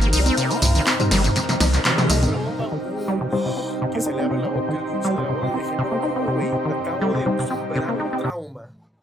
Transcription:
0.00 2.30 C3 medium
0.00 0.08 A#3 medium
0.00 2.30 C4 medium
0.00 2.30 D#4 medium
0.00 2.33 D#4 medium
0.00 2.33 A#4 medium
0.00 2.34 C5 medium
0.00 2.34 G5 medium
0.00 2.37 F6 medium
0.00 closed hi-hat soft
0.00 tambourine soft
0.13 0.31 C2 medium
0.13 0.20 D#4 medium
0.13 open hi-hat medium
0.13 ride medium
0.13 tambourine medium
0.26 0.35 C4 medium
0.26 closed hi-hat medium
0.26 tambourine soft
0.26 high conga medium
0.37 0.52 C3 medium
0.37 closed hi-hat medium
0.37 tambourine soft
0.51 0.57 C4 medium
0.51 closed hi-hat soft
0.51 tambourine soft
0.62 0.80 C2 loud
0.62 0.66 C3 medium
0.62 mid tom loud
0.62 open hi-hat loud
0.62 ride medium
0.62 tambourine medium
0.75 0.81 D#3 medium
0.75 closed hi-hat medium
0.75 tambourine soft
0.87 clap loud
0.87 closed hi-hat medium
0.87 tambourine soft
0.87 high conga medium
1.00 1.06 G3 medium
1.00 1.06 D#4 medium
1.00 1.06 C5 medium
1.00 closed hi-hat soft
1.00 mid tom medium
1.00 tambourine soft
1.11 1.29 G1 medium
1.11 1.22 G3 loud
1.11 snare medium
1.11 open hi-hat medium
1.11 ride medium
1.11 tambourine medium
1.24 1.31 C3 medium
1.24 closed hi-hat medium
1.24 mid tom medium
1.24 tambourine soft
1.36 1.40 C3 medium
1.36 snare soft
1.36 closed hi-hat medium
1.36 tambourine soft
1.49 1.55 C3 medium
1.49 snare soft
1.49 closed hi-hat soft
1.49 tambourine soft
1.60 1.78 C2 loud
1.60 1.68 D#4 medium
1.60 snare medium
1.60 open hi-hat loud
1.60 ride medium
1.60 tambourine medium
1.60 high conga soft
1.74 1.80 C2 medium
1.74 clap soft
1.74 closed hi-hat medium
1.74 tambourine soft
1.85 1.92 C3 medium
1.85 clap loud
1.85 closed hi-hat medium
1.85 high tom medium
1.85 tambourine soft
1.98 2.08 C3 loud
1.98 snare soft
1.98 closed hi-hat soft
1.98 high tom medium
1.98 tambourine soft
2.10 2.27 C2 loud
2.10 2.59 G3 medium
2.10 2.17 A#3 medium
2.10 2.59 D#4 medium
2.10 2.59 D#5 loud
2.10 open hi-hat medium
2.10 mid tom medium
2.10 ride medium
2.10 tambourine medium
2.23 2.32 D#3 medium
2.23 closed hi-hat medium
2.23 mid tom medium
2.23 tambourine soft
2.23 high conga medium
2.34 2.49 C3 medium
2.34 8.30 C3 medium
2.34 8.30 C4 medium
2.34 8.30 D#4 medium
2.34 8.30 G4 medium
2.47 2.54 C4 medium
2.47 8.30 C5 medium
2.59 2.63 C3 medium
2.72 2.78 D#3 medium
2.94 8.30 G5 medium
3.08 3.19 G3 medium
3.21 3.27 C3 medium
3.32 3.37 C3 medium
3.32 3.43 G3 loud
3.32 3.43 D#4 medium
3.32 3.43 C5 loud
3.46 3.52 C3 medium
3.57 3.61 C4 medium
3.82 3.86 C3 loud
3.92 4.01 A#3 medium
3.92 7.89 C6 medium
4.06 4.13 D#4 medium
4.19 4.29 C4 medium
4.31 4.45 C3 medium
4.44 4.50 C4 medium
4.55 4.60 C3 medium
4.69 4.75 D#3 medium
4.93 4.99 G3 medium
4.93 4.99 D#4 medium
4.93 4.99 C5 medium
5.05 5.15 G3 loud
5.18 5.24 C3 medium
5.29 5.34 C3 medium
5.42 5.49 C3 medium
5.54 5.58 C4 medium
5.78 5.83 C3 loud
5.91 5.98 A#3 medium
6.03 6.10 D#4 medium
6.16 6.26 C4 medium
6.28 6.42 C3 medium
6.41 6.47 C4 medium
6.52 6.56 C3 medium
6.65 6.72 D#3 medium
7.01 7.12 G3 loud
7.14 7.21 C3 medium
7.26 7.30 C3 medium
7.26 7.37 G3 loud
7.26 7.37 D#4 medium
7.26 7.37 C5 loud
7.39 7.45 C3 medium
7.50 7.55 C4 medium
7.74 7.79 C3 loud
7.74 8.30 D6 medium
7.88 7.95 A#3 medium
8.00 8.07 D#4 medium
8.13 8.22 C4 medium
8.24 8.30 C3 medium

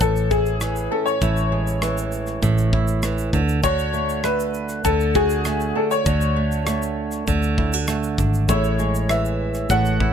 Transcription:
0.00 0.87 A1 medium
0.00 1.21 A2 medium
0.00 0.60 E3 medium
0.00 0.30 E4 medium
0.00 0.32 A4 medium
0.00 kick medium
0.00 shaker medium
0.16 shaker medium
0.31 1.21 E4 medium
0.31 0.87 G#4 medium
0.31 kick medium
0.31 shaker soft
0.46 shaker soft
0.61 1.81 E3 medium
0.61 cross-stick medium
0.61 shaker medium
0.76 shaker soft
0.91 3.34 C#4 medium
0.91 1.07 A4 medium
1.06 2.84 C#5 medium
1.06 shaker soft
1.22 2.39 A1 medium
1.22 2.41 A2 medium
1.22 2.72 E4 medium
1.22 kick loud
1.22 shaker medium
1.37 shaker soft
1.52 3.40 G#3 soft
1.67 shaker soft
1.82 3.02 E3 medium
1.82 cross-stick loud
1.82 shaker medium
1.98 shaker medium
2.12 shaker soft
2.27 cross-stick soft
2.27 shaker soft
2.42 3.29 A1 loud
2.42 3.39 A2 medium
2.42 kick medium
2.42 shaker medium
2.58 shaker soft
2.73 3.40 E4 medium
2.73 kick medium
2.88 shaker medium
3.03 3.33 E3 medium
3.03 cross-stick loud
3.03 shaker medium
3.18 shaker soft
3.33 4.81 D2 medium
3.33 3.62 D3 medium
3.33 kick medium
3.33 shaker soft
3.49 shaker soft
3.63 4.84 D3 medium
3.63 5.14 F#4 medium
3.63 4.20 C#5 loud
3.63 kick loud
3.63 shaker medium
3.79 shaker soft
3.94 4.24 A3 medium
3.94 shaker soft
4.09 shaker soft
4.24 5.45 A3 medium
4.24 4.87 B4 medium
4.24 cross-stick loud
4.24 shaker medium
4.40 shaker medium
4.54 shaker soft
4.69 cross-stick soft
4.69 shaker soft
4.84 5.72 D2 medium
4.84 6.05 D3 medium
4.84 5.16 A4 medium
4.84 kick medium
4.84 shaker medium
5.00 shaker medium
5.15 6.05 F#4 medium
5.15 5.78 G#4 loud
5.15 kick medium
5.15 shaker soft
5.30 shaker medium
5.45 6.36 A3 medium
5.45 cross-stick medium
5.45 shaker medium
5.60 shaker soft
5.75 8.18 D4 medium
5.75 5.92 A4 medium
5.91 7.69 C#5 medium
5.91 shaker soft
6.06 7.23 D2 loud
6.06 7.26 D3 medium
6.06 7.57 F#4 medium
6.06 kick loud
6.06 shaker medium
6.21 shaker soft
6.36 6.66 A3 medium
6.52 shaker soft
6.67 7.88 A3 medium
6.67 cross-stick loud
6.67 shaker medium
6.82 shaker medium
7.12 cross-stick soft
7.12 shaker soft
7.27 8.20 D2 medium
7.27 8.55 D3 medium
7.27 kick medium
7.27 shaker medium
7.43 shaker soft
7.58 7.74 E4 medium
7.58 kick medium
7.72 8.49 F#4 medium
7.72 shaker soft
7.88 8.79 A3 medium
7.88 cross-stick loud
7.88 shaker medium
8.03 shaker soft
8.18 8.46 G#1 medium
8.18 8.55 D4 medium
8.18 kick medium
8.18 shaker soft
8.34 shaker soft
8.48 9.66 A1 loud
8.48 9.69 A2 medium
8.48 9.40 A3 medium
8.48 10.00 E4 medium
8.48 9.40 G#4 medium
8.48 9.11 C#5 medium
8.48 9.41 C#5 medium
8.48 kick loud
8.48 shaker medium
8.64 shaker soft
8.79 10.12 G#3 medium
8.79 shaker soft
8.95 shaker soft
9.09 10.12 E3 medium
9.09 9.72 E5 medium
9.09 cross-stick loud
9.09 shaker medium
9.25 shaker medium
9.54 cross-stick soft
9.54 shaker soft
9.69 10.12 A1 loud
9.69 10.12 A2 medium
9.69 10.12 A3 medium
9.69 10.12 G#4 medium
9.69 10.12 C#5 medium
9.69 10.12 F#5 medium
9.69 kick medium
9.69 shaker medium
9.85 shaker medium
10.00 10.12 E4 medium
10.00 kick medium

